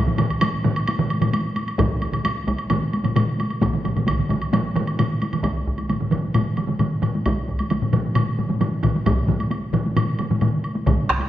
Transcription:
0.06 taiko low-mid, taiko mid, taiko high
0.18 taiko low-mid, taiko mid, taiko high, high woodblock
0.30 taiko high, high woodblock
0.41 taiko low-mid, taiko mid, taiko high, high woodblock
0.53 taiko high
0.64 taiko low-mid, taiko mid, taiko high
0.76 taiko high, high woodblock
0.87 taiko high, high woodblock
0.99 taiko low-mid, taiko mid, taiko high
1.10 taiko high, high woodblock
1.21 taiko low-mid, taiko mid, taiko high, high woodblock
1.33 taiko high, high woodblock
1.45 taiko high
1.56 taiko high, high woodblock
1.68 taiko high, high woodblock
1.78 taiko, taiko low-mid, taiko mid, taiko high, high woodblock
2.02 taiko high, high woodblock
2.13 taiko low-mid, taiko mid, taiko high, high woodblock
2.25 taiko high, high woodblock
2.36 taiko high
2.47 taiko, taiko high, high woodblock
2.59 taiko high, high woodblock
2.70 taiko low-mid, taiko mid, taiko high, high woodblock
2.83 taiko high
2.93 taiko high, high woodblock
3.04 taiko low-mid, taiko mid, taiko high, high woodblock
3.16 taiko low-mid, taiko mid, taiko high, high woodblock
3.28 taiko high
3.39 taiko high, high woodblock
3.50 taiko high, high woodblock
3.61 taiko, taiko low-mid, taiko mid, taiko high, high woodblock
3.73 taiko low-mid, taiko mid, taiko high
3.85 taiko low-mid, taiko mid, taiko high, high woodblock
3.96 taiko low-mid, taiko mid, taiko high, high woodblock
4.07 taiko, taiko low-mid, taiko mid, taiko high, high woodblock
4.19 taiko low-mid, taiko mid, taiko high
4.30 taiko, taiko low-mid, taiko mid, taiko high, high woodblock
4.42 taiko high, high woodblock
4.53 taiko low-mid, taiko mid, taiko high, high woodblock
4.65 taiko high
4.75 taiko low-mid, taiko mid, taiko high, high woodblock
4.87 high woodblock
4.99 taiko low-mid, taiko mid, taiko high, high woodblock
5.10 taiko high
5.22 taiko high, high woodblock
5.33 taiko low-mid, taiko mid, taiko high, high woodblock
5.44 taiko, taiko high, high woodblock
5.67 taiko
5.78 taiko high, high woodblock
5.89 taiko low-mid, taiko mid, taiko high, high woodblock
6.00 taiko low-mid, taiko mid
6.12 taiko low-mid, taiko mid, high woodblock
6.24 taiko high
6.34 taiko low-mid, taiko mid, taiko high, high woodblock
6.57 taiko low-mid, taiko mid, taiko high, high woodblock
6.68 taiko low-mid, taiko mid, taiko high
6.80 taiko low-mid, taiko mid, taiko high, high woodblock
7.03 taiko low-mid, taiko mid, high woodblock
7.15 taiko high
7.26 taiko, taiko high, high woodblock
7.48 taiko
7.59 taiko high, high woodblock
7.70 taiko low-mid, taiko mid, taiko high, high woodblock
7.82 taiko low-mid, taiko mid
7.93 taiko low-mid, taiko mid, high woodblock
8.05 taiko high
8.15 taiko low-mid, taiko mid, taiko high, high woodblock
8.38 taiko low-mid, taiko mid, taiko high
8.49 taiko low-mid, taiko mid, taiko high
8.61 taiko low-mid, taiko mid, taiko high, high woodblock
8.83 taiko, taiko low-mid, taiko mid, high woodblock
8.95 taiko high
9.06 taiko, taiko low-mid, taiko mid, taiko high, high woodblock
9.29 taiko, taiko low-mid, taiko mid
9.40 taiko high, high woodblock
9.51 taiko high, high woodblock
9.73 taiko low-mid, taiko mid, high woodblock
9.86 taiko high
9.97 taiko low-mid, taiko mid, taiko high, high woodblock
10.19 taiko low-mid, taiko mid, taiko high, high woodblock
10.30 taiko low-mid, taiko mid, taiko high
10.41 taiko low-mid, taiko mid, taiko high, high woodblock
10.64 high woodblock
10.76 taiko high
10.87 taiko, taiko low-mid, taiko mid, taiko high, high woodblock
11.09 taiko rim, taiko
11.20 taiko high, high woodblock

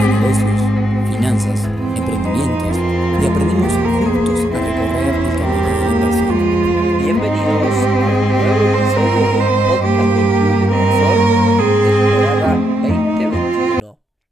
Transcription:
Already playing: G#2 C4 G#4
1.78 F2 C4 C5
2.26 D#4
2.71 C4 F4 A#4
3.17 G#3
3.61 A#3 G4 C5
3.85 A#4
4.07 G#4
4.52 E2 C4 E4 C5
4.98 C#4
5.42 C4 G4 A#4
5.87 A#3
6.30 F2 G#3 F4 C5
6.75 G#3
7.18 G#2 C4 D#4 C5
7.63 G4
8.07 G#4 D#5
8.30 G4
8.51 G#4
8.74 C5
8.96 A#4 D#5
9.40 C5
9.84 G2 A#3 G4 C5
10.27 A#4
10.71 C4 A#4 D#5
11.15 A#3 C#5
11.59 G#2 C4 G#4 C5
12.45 F2 A3 C4 D#5
12.89 F2 D#4 D#5
13.33 F2 C4 F4 D#5

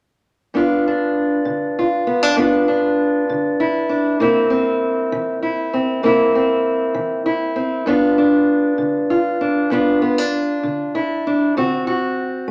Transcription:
0.54 G2 B3 D4 F4
0.88 D4
1.45 D3
1.79 F4
2.07 B3
2.23 D4
2.37 G2 B3 D4 F4
2.68 D4
3.29 D3
3.60 E4
3.89 D4
4.20 C3 A#3 C4 E4
4.50 C4
5.12 E3
5.42 E4
5.73 C4
6.03 C3 A#3 C4 E4
6.35 C4
6.94 E3
7.26 E4
7.56 C4
7.86 G2 B3 D4 F4
8.18 D4
8.78 D3
9.10 F4
9.41 D4
9.70 G2 B3 D4 F4
10.02 B3
10.18 D4
10.63 D3
10.95 E4
11.27 D4
11.57 D3 C4 F#4
11.87 F#4

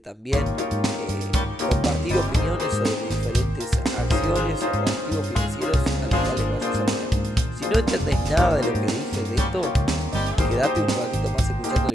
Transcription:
0.32 G#1 G3 A#3 C#4 D#4 F4 G4 C#5, kick, closed hi-hat, muted conga
0.46 closed hi-hat
0.57 A#3 D#4 F4 G4 C#5, closed hi-hat, muted conga
0.71 G#2, closed hi-hat
0.84 snare, high conga
1.09 G2, closed hi-hat
1.21 closed hi-hat
1.33 G#2 G3 A#3 C#4 G4, kick, closed hi-hat, muted conga
1.59 A#3 D#4 F4 G4 C#5, closed hi-hat
1.71 C#2, kick, closed hi-hat
1.84 D#2, snare, high conga
2.09 G1 G3 C4 D#4 G4, open hi-hat, high conga
2.23 closed hi-hat
2.34 G#1 A#3 D#4 G4 G#4 C5, kick, closed hi-hat, muted conga
2.59 A#3 D#4 G4 G#4 C5, closed hi-hat
2.72 G#2, closed hi-hat
2.85 snare, high conga
3.10 G#1, snare, closed hi-hat
3.23 closed hi-hat
3.35 G#1, kick, closed hi-hat, muted conga
3.60 F4 A#4, closed hi-hat
3.72 kick, closed hi-hat
3.86 G4 C5, snare, high conga
3.98 A#1
4.10 G#1 C#4 D#4 F4 G#4 C5, kick, open hi-hat, high conga
4.23 G1, closed hi-hat
4.35 G#1 G#3 C#4 F4 G#4, closed hi-hat, muted conga
4.61 C#4 D#4 F4 G#4 C5, closed hi-hat, muted conga
4.73 G#2, closed hi-hat
4.87 snare, high conga
5.11 G2, closed hi-hat
5.24 closed hi-hat
5.35 G#2 G#3 C#4 F4 G#4, kick, closed hi-hat, muted conga
5.61 C#4 D#4 F4 G#4 C5, closed hi-hat
5.73 C2, kick, closed hi-hat
5.86 C#2, snare, high conga
6.11 G#1 G#3 A#3 C#4 D4 F4 G#4 C5, kick, open hi-hat, high conga
6.18 D4
6.25 snare, closed hi-hat
6.37 G#1, closed hi-hat, muted conga
6.61 A#3 D4 F4 G#4 C5, closed hi-hat, muted conga
6.74 G#2, closed hi-hat
6.88 snare, high conga
7.12 G#2, kick, closed hi-hat
7.25 closed hi-hat
7.37 A#2, kick, closed hi-hat, muted conga
7.62 A#3 D4 F4 G#4 C5, closed hi-hat
7.74 kick, closed hi-hat
7.86 C5 F5, snare, high conga
8.00 F1, closed hi-hat
8.12 F#1 D5 G#5, kick, open hi-hat, high conga
8.25 G1, snare, closed hi-hat
8.36 G#1 G3 A#3 C#4 D#4 F4 G4 C#5, kick, closed hi-hat, muted conga
8.51 closed hi-hat
8.61 A#3 D#4 F4 F#4 C5, closed hi-hat, muted conga
8.68 G4
8.75 G#2, closed hi-hat
8.88 snare, high conga
9.00 closed hi-hat
9.12 G2, snare, closed hi-hat
9.25 closed hi-hat
9.37 G#2 G3 A#3 C#4 G4, kick, closed hi-hat, muted conga
9.62 A#3 D#4 F4 G4 C#5, closed hi-hat
9.75 C#2, kick, closed hi-hat
9.88 D#2, snare, high conga
10.01 closed hi-hat
10.13 G1 G3 C4 D#4 G4, open hi-hat, high conga
10.26 closed hi-hat
10.37 G#1 A#3 D#4 G4 G#4 C5, kick, closed hi-hat, muted conga
10.51 closed hi-hat
10.63 A#3 D#4 G4 G#4 C5, closed hi-hat, muted conga
10.76 G#2, closed hi-hat
10.88 snare, high conga
11.01 closed hi-hat
11.13 G#1, closed hi-hat
11.26 closed hi-hat
11.38 G#1, kick, closed hi-hat, muted conga
11.63 A#3 D#4 G4 G#4 A#4, closed hi-hat
11.71 C5
11.76 kick, closed hi-hat

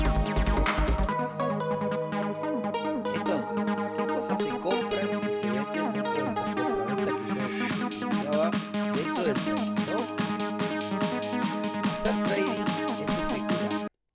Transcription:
Already playing: D#3 G#3 D#4 D#5 G5 C#6
0.05 G#1 G#3, open hi-hat, ride, high bongo
0.15 G#1, closed hi-hat
0.26 G#3, closed hi-hat, ride
0.36 G#1 G#3, closed hi-hat, high bongo
0.46 G#1 G#3, open hi-hat, ride
0.57 G#1, closed hi-hat, high bongo
0.67 G#3, clap, closed hi-hat, ride
0.77 G#1 D#4, closed hi-hat
0.88 A#1, closed hi-hat, open hi-hat, high bongo
0.93 closed hi-hat
0.98 G#1 G3, closed hi-hat
1.03 closed hi-hat
1.08 G#3 D#4 B4
1.19 B3
1.40 B3 C#5
1.50 G#3
1.60 B4
1.70 G#3 D#6
1.81 G#3
1.91 G#3
2.12 G#3
2.22 G#3
2.43 D#4
2.53 G#3
2.64 G#3
2.74 A#4
2.84 D#4
2.95 G#3
3.05 B4
3.15 G#3
3.26 D#4 A#4
3.36 G#3
3.57 G#3
3.67 G#3
3.77 G#3
3.98 G#3
4.09 D#4
4.29 G3
4.40 G#3 G#4
4.50 B3
4.71 B3 A#4
4.81 G#3
4.91 G#4
5.02 G#3
5.12 G#3
5.22 G#3
5.43 G#3
5.53 G#3
5.74 D#4
5.84 G#3
5.95 G#3
6.05 A#4
6.15 D#4
6.26 G#3
6.36 G#4
6.46 G#3
6.57 D#4 G4
6.67 G#3
6.88 G#3, reverse cymbal
6.98 G#3
7.09 D#4
7.29 G3
7.40 G#3
7.60 B3
7.71 G#3 D#4, snare, closed hi-hat
7.81 B3, closed hi-hat
7.87 G#4 D#5
7.91 open hi-hat
8.02 B3, closed hi-hat
8.12 G#3, snare, closed hi-hat
8.22 closed hi-hat
8.33 G#3, open hi-hat
8.43 G#3, closed hi-hat
8.53 G#3, snare, closed hi-hat
8.64 closed hi-hat
8.74 G#3, open hi-hat
8.84 G#3, closed hi-hat
8.95 snare, closed hi-hat
9.05 D#4, closed hi-hat
9.15 G#3, open hi-hat
9.26 G#3, closed hi-hat
9.36 snare, closed hi-hat
9.46 D#4, closed hi-hat
9.57 G#3, open hi-hat
9.67 closed hi-hat
9.77 G#3, snare, closed hi-hat
9.88 D#4, closed hi-hat
9.98 G#3, open hi-hat
10.09 closed hi-hat
10.19 G#3, snare, closed hi-hat
10.29 G#3, closed hi-hat
10.39 G#3, open hi-hat
10.50 closed hi-hat
10.60 G#3, snare, closed hi-hat
10.71 D#4, closed hi-hat
10.81 open hi-hat
10.91 G3, closed hi-hat
11.02 G#3, snare, closed hi-hat
11.12 B3, closed hi-hat
11.22 open hi-hat
11.33 B3, closed hi-hat
11.43 G#3, snare, closed hi-hat
11.53 closed hi-hat
11.64 G#3, open hi-hat
11.74 G#3, closed hi-hat
11.84 G#3, snare, closed hi-hat
11.95 closed hi-hat
12.05 G#3, open hi-hat
12.15 G#3, closed hi-hat
12.26 snare, closed hi-hat
12.36 D#4, closed hi-hat
12.46 G#3, open hi-hat
12.57 G#3, closed hi-hat
12.67 snare, closed hi-hat
12.77 D#4, closed hi-hat
12.88 G#3, open hi-hat
12.98 closed hi-hat
13.08 G#3, snare, closed hi-hat
13.19 D#4, closed hi-hat
13.29 G#3, open hi-hat
13.40 closed hi-hat
13.50 G#3, snare, closed hi-hat
13.60 G#3, closed hi-hat
13.71 D#4, open hi-hat
13.81 closed hi-hat

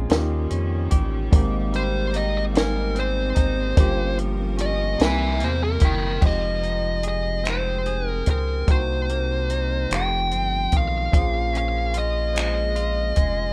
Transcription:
Already playing: A#2 G#3 A#3 C4 C#4 F4 G#4
0.09 D#2 D#3 G3 A#3 C#4 F4, snare, closed hi-hat
0.13 G4
0.50 F2 C#4, closed hi-hat
0.91 A1 G4, kick, closed hi-hat
1.31 G#1 G#2 D#3 A#3 C4 D#4, kick, closed hi-hat
1.36 G4
1.73 G3 C5, closed hi-hat
2.13 D#4 D#5, closed hi-hat
2.38 D#5
2.53 G3 A#3 B3 D#4, snare, closed hi-hat
2.58 C4 A#4 G#5
2.95 C4, closed hi-hat
3.00 C5
3.35 G#1 D#4, kick, closed hi-hat
3.76 G1 G2 G3 A#3 C#4 F4 A#4, kick, closed hi-hat
3.80 G4
4.18 F3, closed hi-hat
4.57 C#4, closed hi-hat
4.61 D#5
4.98 C2 C3 G3 A#3 C4 E4, snare, closed hi-hat
5.03 G3 E5 G#5
5.39 E2 A#3, closed hi-hat
5.44 C5
5.64 A#4
5.80 F#1 E4, kick, closed hi-hat
5.85 G5
6.21 F1 F3 G#3 C4 D#4, kick, crash
6.26 G4 D#5
6.63 D#4, closed hi-hat
7.03 G#4, closed hi-hat
7.08 D#5
7.43 G#3 C4 D#4, finger snap, closed hi-hat
7.48 C5 G5
7.86 G#4, closed hi-hat
8.09 A#4
8.26 C#2 C4, kick, closed hi-hat
8.30 A#4
8.67 C2 C3 A#3 C4 D#4 F#4, kick, closed hi-hat
8.72 C5
9.09 A#3, closed hi-hat
9.50 D#4, closed hi-hat
9.89 F1 F2 G#3 C4 D#4, finger snap, closed hi-hat
9.93 A3 G4 G5
10.31 G1 C4, closed hi-hat
10.72 B1 D#3, kick, closed hi-hat
10.77 F5
11.12 A#1 A#2 C#4 F4 C5, kick, closed hi-hat
11.17 G#4
11.53 C#4, closed hi-hat
11.57 F5
11.94 F4, closed hi-hat
11.98 D#5
12.33 G#3 C#4 F4 C5, closed hi-hat
12.38 G#4 D#5, finger snap
12.76 F4, closed hi-hat
13.16 F1 G#3, kick, closed hi-hat

